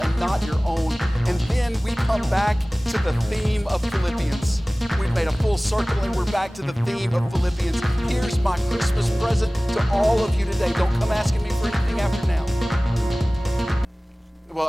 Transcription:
0.04 A#2, kick, clap, closed hi-hat, shekere
0.17 A#3, closed hi-hat, shekere
0.28 A#1 G#2, open hi-hat
0.41 G#3, closed hi-hat, shekere
0.52 kick, closed hi-hat, shekere
0.66 closed hi-hat, shekere
0.77 A#1 G#2, cross-stick, open hi-hat
0.90 A#3, closed hi-hat, shekere
1.01 F3, kick, clap, closed hi-hat, shekere
1.15 A#2, cross-stick, shekere
1.25 A#1 G#2, open hi-hat
1.39 A#1, closed hi-hat, shekere
1.49 A#2, kick, closed hi-hat, shekere
1.64 closed hi-hat, shekere
1.74 A#1 G#2, open hi-hat
1.88 A#3, cross-stick, closed hi-hat, shekere
1.99 A#2, kick, clap, closed hi-hat, shekere
2.12 A#3, closed hi-hat, shekere
2.23 A#1 G#2, open hi-hat
2.37 G#3, open hi-hat, shekere
2.47 kick, closed hi-hat, shekere
2.60 closed hi-hat, shekere
2.72 A#1 G#2, cross-stick, open hi-hat
2.86 A#3, closed hi-hat, shekere
2.96 F3, kick, clap, closed hi-hat, shekere
3.10 A#2, cross-stick, shekere
3.21 A#1 G#2, open hi-hat
3.34 A#1, closed hi-hat, shekere
3.45 A#2, kick, closed hi-hat, shekere
3.59 closed hi-hat, shekere
3.69 A#1 G#2, open hi-hat
3.83 A#3, cross-stick, closed hi-hat, shekere
3.94 A#2, kick, clap, closed hi-hat, shekere
4.08 A#3, closed hi-hat, shekere
4.18 A#1 G#2, open hi-hat
4.32 G#3, closed hi-hat, shekere
4.42 kick, closed hi-hat, shekere
4.56 closed hi-hat, shekere
4.67 A#1 G#2, cross-stick, open hi-hat
4.81 A#3, closed hi-hat, shekere
4.91 F3, kick, clap, closed hi-hat, shekere
5.05 A#2, cross-stick, shekere
5.16 A#1 G#2, open hi-hat
5.30 A#1, closed hi-hat, shekere
5.40 A#2, kick, closed hi-hat, shekere
5.54 closed hi-hat, shekere
5.64 A#1 G#2, open hi-hat
5.78 A#3, cross-stick, closed hi-hat, shekere
5.89 A#2, kick, clap, closed hi-hat, shekere
6.02 A#3, closed hi-hat, shekere
6.13 A#1 G#2, open hi-hat
6.27 G#3, open hi-hat, shekere
6.62 C#3
6.76 A#2
6.87 A#3
7.00 A#2
7.11 A#2
7.25 A#3
7.35 A#2 F4, kick, closed hi-hat, crash, shekere
7.49 closed hi-hat, shekere
7.60 A#1 G#2, cross-stick, open hi-hat
7.73 A#3, closed hi-hat, shekere
7.84 A#2, kick, clap, closed hi-hat, shekere
7.98 A#3, closed hi-hat, shekere
8.08 A#1 G#2, open hi-hat
8.15 C#5
8.22 G#3, closed hi-hat, shekere
8.33 kick, closed hi-hat, shekere
8.47 closed hi-hat, shekere
8.57 A#1 G#2, open hi-hat
8.71 A#3, cross-stick, closed hi-hat, shekere
8.81 F3, kick, clap, closed hi-hat, shekere
8.95 A#2, shekere
9.06 A#1 G#2, open hi-hat
9.18 A#1 A#5, closed hi-hat, shekere
9.30 A#2, kick, closed hi-hat, shekere
9.44 closed hi-hat, shekere
9.55 A#1 G#2, cross-stick, open hi-hat
9.69 A#3, closed hi-hat, shekere
9.79 A#2, kick, clap, closed hi-hat, shekere
9.93 A#3, closed hi-hat, shekere
10.04 A#1 G#2, open hi-hat
10.17 G#3, open hi-hat, shekere
10.28 kick, closed hi-hat, shekere
10.42 closed hi-hat, shekere
10.52 A#1 G#2, open hi-hat
10.66 A#3, cross-stick, closed hi-hat, shekere
10.77 F3, kick, clap, closed hi-hat
10.91 A#2, shekere
11.01 A#1 G#2, open hi-hat
11.15 A#1, closed hi-hat, shekere
11.25 A#2, kick, closed hi-hat, shekere
11.39 closed hi-hat, shekere
11.50 A#1 G#2, cross-stick, open hi-hat
11.63 A#3, closed hi-hat, shekere
11.74 A#2, kick, clap, closed hi-hat, shekere
11.88 A#3, closed hi-hat, shekere
11.99 A#1 G#2, open hi-hat
12.12 G#3, closed hi-hat, shekere
12.23 kick, closed hi-hat, shekere
12.37 closed hi-hat, shekere
12.47 A#1 G#2, open hi-hat
12.61 A#3, cross-stick, closed hi-hat, shekere
12.72 F3, kick, clap, closed hi-hat, shekere
12.86 A#2, shekere
12.96 A#1 G#2, open hi-hat
13.10 A#1, closed hi-hat, shekere
13.21 A#2, kick, closed hi-hat, shekere
13.34 closed hi-hat, shekere
13.45 A#1 G#2, cross-stick, open hi-hat
13.59 A#3, closed hi-hat, shekere
13.69 A#2, kick, clap, closed hi-hat, shekere

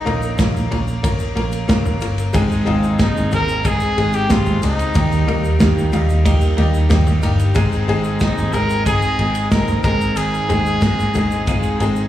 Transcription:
Already playing: A#2 A#3 C#4 D#4 F4 A#4
0.05 A#1 A#3 C#4 F4 A#4, floor tom, ride
0.22 shaker
0.38 A#1 A#3 C#4 F4 A#4, kick, snare, ride, shaker
0.56 shaker
0.71 A#1 A#3 C#4 F4 A#4, floor tom, ride
0.88 shaker
1.03 A#3 C#4 F4 A#4, kick, ride, shaker
1.19 shaker
1.35 A#1 A#3 C#4 F4 A#4, ride
1.52 ride, shaker
1.68 A#1 A#3 C#4 F4 A#4, kick, snare, ride, shaker
1.85 floor tom, shaker
2.00 G1 A#3 C#4 F4 A#4, ride, shaker
2.18 ride, shaker
2.33 G#1 G#2 D#3 G#3 C4 D#4 G#4, kick, ride, shaker
2.51 shaker
2.65 G#1 G#3 C4 D#4 F4, floor tom, ride
2.83 shaker
2.99 G#1 G#2 D#3 G#3 C4 D#4 G#4, kick, snare, ride, shaker
3.17 shaker
3.31 G#1 G#3 C4 D#4 G#4 A#4, floor tom, ride, shaker
3.48 shaker
3.64 G#3 C4 D#4 G#4, kick, ride, shaker
3.80 shaker
3.97 G#1 G#3 C4 D#4 G#4, ride
4.13 G4, ride, shaker
4.29 G#1 G#3 C4 D#4 F4 G4, kick, snare, ride, shaker
4.46 floor tom, shaker
4.62 C#2 G#3 C4 D#4 G#4, ride, shaker
4.79 ride, shaker
4.94 D#2 D#3 G3 A#3 D#4 G4 A#4, kick, ride, shaker
5.12 shaker
5.27 D#2 G3 A#3 D#4 A#4, floor tom, ride
5.44 shaker
5.60 D#2 D#3 G3 A#3 D#4 F4 G4 A#4, kick, snare, ride, shaker
5.78 shaker
5.92 D#2 G3 A#3 D#4 F4 G4 A#4, floor tom, ride, shaker
6.10 shaker
6.24 G3 A#3 D#4 G4 A#4, kick, ride, shaker
6.41 shaker
6.57 D#2 G3 A#3 D#4 G4 A#4, ride
6.74 shaker
6.89 D#2 G3 A#3 D#4 G4, kick, snare, ride, shaker
7.07 floor tom, shaker
7.22 G1 G3 A#3 D#4 G4 A#4, ride, shaker
7.39 ride, shaker
7.54 G#1 G#2 D#3 G#3 C4 D#4 G#4, kick, ride, shaker
7.72 shaker
7.87 G#1 G#3 C4 D#4 G#4, ride
8.04 shaker
8.20 G#1 G#2 D#3 G#3 C4 D#4 G#4, kick, snare, ride, shaker
8.38 shaker
8.53 G#1 G#3 C4 D#4 G#4 A#4, floor tom, ride, shaker
8.70 shaker
8.85 G#3 C4 D#4 G#4, kick, ride, shaker
9.02 shaker
9.18 G#1 G#3 C4 D#4 G#4, ride
9.35 ride, shaker
9.51 G#1 G#3 C4 D#4 A#4, kick, snare, ride, shaker
9.68 floor tom, shaker
9.84 G#1 G#2 G#3 C4 D#4 G#4 A#4, kick, ride, shaker
10.01 shaker
10.16 G#2 D#3 G#3 C4 D#4 G#4, ride, shaker
10.34 shaker
10.49 G#1 G#3 C4 D#4 G#4, floor tom, ride, shaker
10.66 shaker
10.81 G#1 G#2 D#3 G#3 C4 D#4 G#4, kick, snare, ride, shaker
11.00 shaker
11.14 G#1 G#3 C4 D#4 G#4, floor tom, ride, shaker
11.31 shaker
11.47 G#3 C4 D#4 F4 G#4, kick, ride, shaker
11.63 shaker
11.79 G#1 G#3 C4 D#4 G#4, ride, shaker
11.96 shaker

